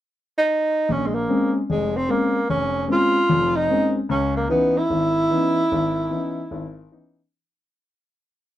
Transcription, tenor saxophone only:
0.38 0.93 D#4 medium
0.92 1.08 C#4 medium
1.06 1.16 G#3 medium
1.15 1.55 A#3 medium
1.71 1.99 G#3 medium
1.97 2.12 C4 medium
2.10 2.49 A#3 medium
2.50 2.87 C#4 medium
2.92 3.58 F4 loud
3.56 3.96 D#4 medium
4.11 4.35 C#4 medium
4.37 4.49 A#3 medium
4.51 4.80 B3 medium
4.78 6.91 E4 loud

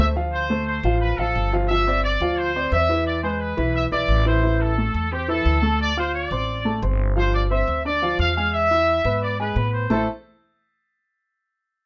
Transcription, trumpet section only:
0.33 0.65 C5 loud
0.67 0.99 C5 medium
1.01 1.17 B4 medium
1.18 1.52 A4 loud
1.68 2.01 E5 loud
2.03 2.35 D5 loud
2.38 2.72 C5 loud
2.72 3.04 E5 loud
3.07 3.23 D5 medium
3.23 3.39 C5 medium
3.40 3.75 B4 medium
3.75 3.83 E5 loud
3.93 4.24 D5 medium
4.26 4.58 C5 medium
4.61 5.12 A4 medium
5.12 5.29 G4 medium
5.30 5.77 A4 loud
5.81 5.96 D5 loud
5.98 6.13 C5 loud
6.15 6.79 D5 loud
7.18 7.33 C5 loud
7.35 7.42 D5 medium
7.51 7.83 E5 medium
7.85 8.17 D5 loud
8.19 8.35 F5 loud
8.36 8.52 F5 medium
8.53 9.17 E5 loud
9.22 9.38 D5 medium
9.39 9.71 B4 medium
9.73 10.04 C5 medium
9.91 10.06 A4 medium

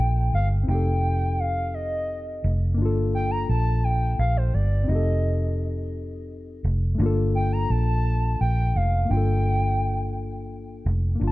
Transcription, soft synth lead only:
0.00 0.34 G5 loud
0.35 0.49 F5 loud
0.69 1.41 G5 medium
1.40 1.76 F5 loud
1.74 2.52 D#5 medium
3.15 3.32 G5 medium
3.31 3.48 A#5 medium
3.49 3.85 A5 loud
3.84 4.19 G5 loud
4.19 4.38 F5 loud
4.37 4.55 C5 medium
4.54 4.90 D5 medium
4.88 5.67 D#5 medium
7.35 7.54 G5 medium
7.52 7.72 A#5 loud
7.70 8.40 A5 loud
8.41 8.78 G5 loud
8.76 9.10 F5 medium
9.11 10.46 G5 loud

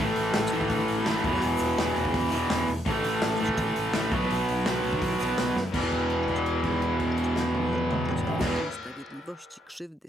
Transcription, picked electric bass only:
0.00 0.11 A1 loud
0.16 0.29 A1 medium
0.34 0.47 A1 medium
0.52 0.65 A1 medium
0.70 0.83 A1 loud
0.88 1.00 A1 medium
1.07 1.19 A1 medium
1.24 1.37 E1 medium
1.41 1.54 E1 loud
1.59 1.72 E1 medium
1.78 1.90 E1 loud
1.96 2.09 E1 medium
2.14 2.26 E1 loud
2.30 2.44 E1 medium
2.50 2.62 E1 medium
2.68 2.80 E1 medium
2.86 2.99 A1 loud
3.02 3.15 A1 medium
3.21 3.34 A1 medium
3.39 3.52 A1 medium
3.57 3.70 A1 loud
3.76 3.88 A1 medium
3.93 4.06 A1 medium
4.11 4.24 B1 medium
4.29 4.42 B1 loud
4.48 4.61 B1 medium
4.65 4.78 B1 medium
4.83 4.96 B1 medium
5.01 5.14 B1 medium
5.20 5.32 B1 medium
5.38 5.50 B1 medium
5.56 5.69 F#2 medium
5.74 8.32 E1 medium
8.41 8.56 E1 medium

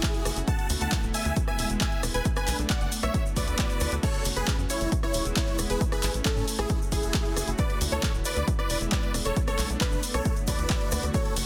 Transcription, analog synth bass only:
0.25 0.32 F#1 loud
0.36 0.44 F#1 medium
0.70 0.77 D2 loud
0.81 0.88 D2 medium
1.03 1.10 D1 medium
1.25 1.32 D2 medium
1.59 1.66 E1 loud
1.70 1.77 E1 medium
2.03 2.10 E1 medium
2.14 2.21 E1 medium
2.48 2.55 B1 medium
2.59 2.66 B1 medium
2.81 2.88 F#1 medium
3.03 3.10 B1 medium
3.37 3.44 D2 loud
3.48 3.55 D2 medium
3.81 3.88 D2 medium
3.92 3.99 D2 medium
4.25 4.32 F#1 medium
4.36 4.44 F#1 medium
4.59 4.66 F#2 medium
4.81 4.88 F#1 medium
5.14 5.21 E1 medium
5.25 5.32 E1 medium
5.59 5.66 E1 medium
5.70 5.77 E1 medium
6.03 6.10 A1 medium
6.14 6.21 A1 medium
6.37 6.44 A2 medium
6.59 6.66 A1 medium
6.92 6.99 F#1 medium
7.03 7.10 F#1 medium
7.37 7.44 F#1 medium
7.48 7.55 F#1 medium
7.81 7.88 D2 loud
7.92 7.99 D2 medium
8.14 8.21 D1 medium
8.37 8.44 D2 medium
8.70 8.77 E1 loud
8.81 8.88 E1 medium
9.14 9.21 E1 medium
9.25 9.32 E1 medium
9.59 9.66 B1 loud
9.70 9.77 B1 medium
9.92 9.99 F#1 medium
10.14 10.21 B1 medium
10.48 10.55 D2 loud
10.59 10.66 D2 medium
10.92 10.99 D2 loud
11.03 11.10 D2 medium
11.37 11.44 F#1 loud

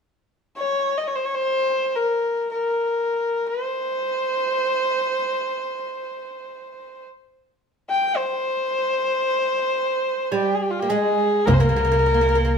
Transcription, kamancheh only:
0.57 0.99 C#5 medium
0.98 1.09 D#5 medium
1.07 1.17 C#5 medium
1.16 1.27 C5 medium
1.25 1.36 C#5 medium
1.35 1.97 C5 medium
1.95 2.51 A#4 medium
2.51 3.49 A#4 medium
3.47 7.05 C5 medium
7.90 8.18 G5 medium
8.17 10.32 C5 medium
10.33 10.56 G4 medium
10.55 10.64 G#4 medium
10.63 10.72 G4 medium
10.71 10.81 F4 medium
10.80 10.91 G4 medium
10.89 11.47 G#4 medium
11.46 11.55 A#4 medium
11.54 11.62 C5 medium
11.61 12.57 A#4 loud

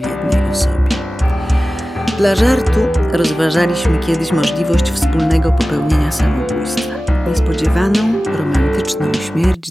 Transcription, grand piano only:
0.04 0.27 C2 medium
0.32 0.56 G2 loud
0.61 0.85 G1 medium
0.91 1.20 G1 medium
1.21 1.81 E1 medium
1.95 2.29 E1 medium
2.38 2.61 G1 medium
2.67 2.96 E2 loud
2.96 3.43 B1 medium
3.56 3.79 C2 medium
3.85 4.21 C2 loud
4.30 4.64 C2 medium
4.74 4.97 G2 medium
5.02 5.26 D3 loud
5.31 5.55 A2 medium
5.60 5.84 A1 medium
5.91 6.14 A1 medium
6.19 6.43 D2 loud
6.50 6.97 D2 medium
7.08 7.67 B1 medium
7.66 8.13 A1 medium
8.26 8.49 G1 medium
8.54 8.78 G1 loud
9.00 9.34 G1 medium
9.44 9.54 C2 medium

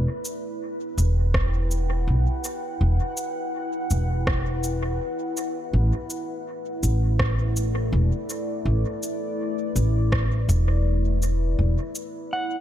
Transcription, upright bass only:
0.98 2.04 E1 medium
2.07 2.24 B1 medium
2.81 2.97 E1 medium
3.91 4.97 E1 medium
5.73 5.90 A1 medium
6.83 7.89 A1 medium
7.92 8.09 E1 medium
8.65 8.82 A1 medium
9.76 10.48 A1 medium
10.49 11.55 E1 medium
11.59 11.75 E1 medium

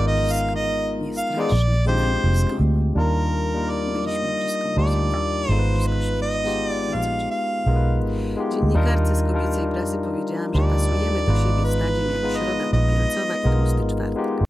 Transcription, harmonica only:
0.08 0.33 D#5 loud
0.32 0.55 F5 loud
0.56 0.89 D#5 loud
1.17 1.41 F5 medium
1.40 1.87 D5 loud
1.88 2.56 C5 loud
2.98 3.72 A#4 medium
3.70 4.05 D5 medium
4.07 4.73 D#5 medium
4.78 5.50 D5 medium
5.50 5.88 C5 medium
5.87 6.21 B4 medium
6.22 6.69 D#5 loud
6.69 6.96 D5 loud
6.94 7.30 F5 medium
7.31 7.98 F5 medium
10.55 11.66 D5 medium
11.64 12.38 B4 medium
12.37 12.72 D#5 loud
12.73 13.77 D#5 loud

